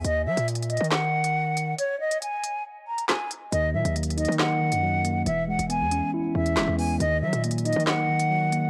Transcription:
<<
  \new Staff \with { instrumentName = "Flute" } { \time 4/4 \key ees \phrygian \tempo 4 = 138 ees''8 fes''8 r8 ees''8 ges''2 | des''8 ees''8 aes''4 r8 bes''8 aes''8 r8 | ees''8 fes''8 r8 ees''8 ges''2 | e''8 ges''8 gis''4 r8 e''4 gis''8 |
ees''8 fes''8 r8 ees''8 ges''2 | }
  \new Staff \with { instrumentName = "Tine electric piano" } { \time 4/4 \key ees \phrygian r1 | r1 | ees8 ges8 bes8 ees'8 ees''8 ees8 ges8 bes8 | e8 gis8 b8 cis'8 e'8 e8 gis8 b8 |
ees8 ges8 bes8 ees'8 ees''8 ees8 ges8 bes8 | }
  \new Staff \with { instrumentName = "808-style bass" } { \clef bass \time 4/4 \key ees \phrygian ees,8 ges16 bes,4 ees2~ ees16 | r1 | ees,8 bes,16 ees,4 ees4 ges,4~ ges,16 | e,,8. e,,8 e,8 r8. e,8 ges,,16 e,8. |
ees,8 ges16 bes,4 ees2~ ees16 | }
  \new DrumStaff \with { instrumentName = "Drums" } \drummode { \time 4/4 hh8. hh16 \tuplet 3/2 { hh16 hh16 hh16 hh16 hh16 hh16 } <hc sn>8. hh16 r8 hh8 | hh8. hh16 hh8 hh8 r8. hh16 <hc hh sn>8 hh8 | hh8. hh16 \tuplet 3/2 { hh16 hh16 hh16 hh16 hh16 hh16 } <hc sn>8. hh16 r8 hh8 | hh8. hh16 hh8 hh8 r8. hh16 <hc hh sn>8 hho8 |
hh8. hh16 \tuplet 3/2 { hh16 hh16 hh16 hh16 hh16 hh16 } <hc sn>8. hh16 r8 hh8 | }
>>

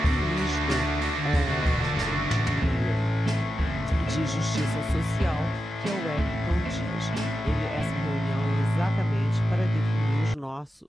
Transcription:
<<
  \new Staff \with { instrumentName = "Distorted electric guitar" } { \time 4/4 \key a \dorian \tempo 4 = 93 <d a d' fis'>8 <d a d' fis'>16 <a d' fis'>16 <d a d' fis'>16 <a d' fis'>16 <d a d' fis'>8. <a d' fis'>16 <d a d' fis'>16 <a d' fis'>16 <d a d' fis'>8 <d a d' fis'>16 <a d' fis'>16 | r1 | r1 | r1 | }
  \new Staff \with { instrumentName = "Clean electric guitar" } { \time 4/4 \key a \dorian r1 | <e a c' e'>16 r8. <e a c' e'>16 r16 <e a c' e'>16 r8 <e a c' e'>16 r8 <e a c' e'>16 r8. | <e a c' e'>16 r8. <e a c' e'>16 r16 <e a c' e'>16 r8 <e a c' e'>16 r8 <e a c' e'>16 r8. | <a, e a c' e'>1 | }
  \new Staff \with { instrumentName = "Distorted electric guitar" } { \time 4/4 \key a \dorian <d a d' fis'>8. <a d' fis'>16 <d a d' fis'>8 <d a d' fis'>8. <a d' fis'>16 <d a d' fis'>8 <d a d' fis'>16 <a d' fis'>8 <a d' fis'>16 | <a, e a>4 <a, e a>8 <a, e a>8 <a, e a>4 <a, e a>8 <a, e a>8 | <a, e a>4 <a, e a>8 <a, e a>8 <a, e a>4 <a, e a>8 <a, e a>8 | <a, e a>1 | }
  \new Staff \with { instrumentName = "Fingered electric bass" } { \clef bass \time 4/4 \key a \dorian d,2 d8 e,,8 fis,,8 a,,8 | a,,4. fis,,8 a,,4. a,,8 | a,,8 r4 a,,8 a,,4. a,16 r16 | a,,1 | }
  \new DrumStaff \with { instrumentName = "Drums" } \drummode { \time 4/4 <cymc bd>8 cymc8 <cymc sn>8 cymc8 <cymc bd>8 <cymc bd>16 sn16 sn8 toml16 tomfh16 | <hho bd>8 hho8 <hho sn>8 <hho bd>8 <hho bd>8 hho8 <hho sn>8 <hho bd>8 | <hho bd>8 hho8 <hho sn>8 <hho bd>8 <hho bd>8 hho8 <hho sn>8 <hho bd>8 | r4 r4 r4 r4 | }
>>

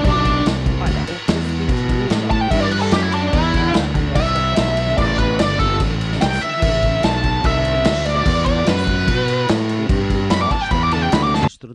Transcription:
<<
  \new Staff \with { instrumentName = "Lead electric guitar" } { \time 4/4 \key e \minor \tempo 4 = 146 d'4 r2. | r4. a''16 g''16 e''16 d''16 b'16 a'16 g'16 e'16 d'8 | e'4 r4 e''2 | d''8 b'8 d''8 a'8 r4 g''8 e''8~ |
e''4 a''4 e''4. d''8~ | d''8 d''8 b'2 r4 | r4 b''16 d'''16 a''16 g''16 b''16 d'''16 a''16 g''16 b''16 d'''16 a''16 a''16 | }
  \new Staff \with { instrumentName = "Fingered electric bass" } { \clef bass \time 4/4 \key e \minor b,,4 c,4 d,8 r8 e,4 | b,4 a,4 g,4 fis,4 | e,4 d,4 c,4 b,,4 | a,,4 g,,4 a,,4 c,8 r8 |
a,,4 b,,4 c,4 d,4 | e,4 fis,4 b,4 a,4 | g,4 fis,8 r8 e,4 d,4 | }
  \new DrumStaff \with { instrumentName = "Drums" } \drummode { \time 4/4 <cymc bd>8 <cymc bd>8 <cymc sn>8 <cymc bd>8 <cymc bd>8 cymc8 <cymc sn>8 cymc8 | <cymc bd>8 <cymc bd>8 <cymc sn>8 <cymc bd>8 <cymc bd>8 cymc8 <cymc sn>8 cymc8 | <cymc bd>8 <cymc bd>8 <cymc sn>8 <cymc bd>8 <cymc bd>8 cymc8 <cymc sn>8 cymc8 | <cymc bd>8 <cymc bd>8 <cymc sn>8 <cymc bd>8 <cymc bd>8 cymc16 sn16 <cymc sn>8 cymc8 |
<cymc bd>8 <cymc bd>8 <cymc sn>8 <cymc bd>8 <cymc bd>8 cymc8 <cymc sn>8 cymc8 | <cymc bd>8 <cymc bd>8 <cymc sn>8 <cymc bd>8 <cymc bd>8 cymc8 <cymc sn>8 cymc8 | <cymc bd>8 <cymc bd>8 <cymc sn>8 <cymc bd>8 <cymc bd>8 cymc8 <cymc sn>8 sn16 tomfh16 | }
>>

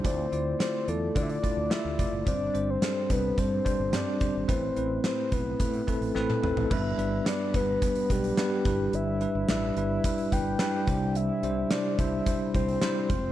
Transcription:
<<
  \new Staff \with { instrumentName = "Soft synth lead" } { \time 4/4 \key c \major \tempo 4 = 108 c''4 c''8 a'8 d''32 e''32 d''8. e''8. r16 | d''8. c''8. b'8 c''4 d''8. r16 | c''4 c''8 b'4 a'4. | e''4 d''8 b'4 g'4. |
e''4 e''8 e''4 g''4. | e''4 d''8 e''4 c''4. | }
  \new Staff \with { instrumentName = "Tine electric piano" } { \time 4/4 \key c \major <a e' f' d''>8 <a e' f' d''>8 <a e' f' d''>8 <a e' f' d''>8 <a e' f' d''>8 <a e' f' d''>8 <a e' f' d''>8 <a e' f' d''>8 | <g c' d' c''>8 <g c' d' c''>8 <g c' d' a'>8 <g c' d' c''>8 <g c' d' c''>8 <g c' d' c''>8 <g c' d' c''>8 <g c' d' c''>8 | <a c' e' b'>8 <a c' e' b'>8 <a c' e' b'>8 <a c' e' b'>8 <a c' e' b'>8 <a c' e' b'>8 <a c' e' b'>8 <a c' e' b'>8 | <g b d' b'>8 <g b d' b'>8 <g b d' b'>8 <g b d' b'>8 <g b d' b'>8 <g b d' b'>8 <g b d' b'>8 <g d' e' b'>8~ |
<g d' e' b'>8 <g d' e' b'>8 <g d' e' b'>8 <g d' e' b'>8 <g d' e' b'>8 <g d' e' b'>8 <g d' e' b'>8 <g d' e' c''>8~ | <g d' e' c''>8 <g d' e' c''>8 <g d' e' c''>8 <g d' e' c''>8 <g d' e' c''>8 <g d' e' c''>8 <g d' e' c''>8 <aes c' f' c''>8 | }
  \new Staff \with { instrumentName = "Tine electric piano" } { \clef bass \time 4/4 \key c \major d4. r2 r8 | g,4. r2 r8 | a,4. r2 r8 | g,4. r2 g,8~ |
g,4 r2 r8 c8~ | c4 r2. | }
  \new Staff \with { instrumentName = "Fretless electric bass" } { \clef bass \time 4/4 \key c \major d,8 d,8 r8 e,8 d8 r16 d,16 r16 d,16 f,,16 fis,,16 | g,,8 g,,8 r8 c,8 g,8 r16 g,,16 g,16 r16 g,,16 aes,,16 | a,,8 a,,8 r8 b,,8 a,8 r16 a,,16 a,,16 r16 a,,16 a,,16 | g,,8 g,,8 r8 g,,8 r8 b,,8 r8 g,,8 |
g,,8. g,,16 a,,8 g,,8 r8 g,,8 r8 c,8~ | c,8 c,8 r8 c,8 r8 c,8 r8 f,,8 | }
  \new DrumStaff \with { instrumentName = "Drums" } \drummode { \time 4/4 <hh bd>8 hh8 <hh sn>8 hh8 <hh bd>16 hh16 <hh bd>8 <hh sn>8 <hh bd>8 | <hh bd>8 hh8 <hh sn>8 <hh bd>8 <hh bd>8 <hh bd>8 <hh sn>8 <hh bd>8 | <hh bd>8 hh8 <hh sn>8 <hh bd>8 <hh bd>16 hh16 <hh bd>16 hh16 sn16 tommh16 toml16 tomfh16 | <cymc bd>8 hh8 <hh sn>8 <hh bd>8 <hh bd>16 hh16 <hh bd>16 hh16 <hh sn>8 <hh bd>8 |
hh8 hh8 <hh sn>8 hh8 <hh bd>16 hh16 <hh bd>8 <hh sn>8 <hh bd>8 | hh8 hh8 <hh sn>8 <hh bd>8 <hh bd>8 <hh bd>16 hh16 <hh sn>8 <hh bd>8 | }
>>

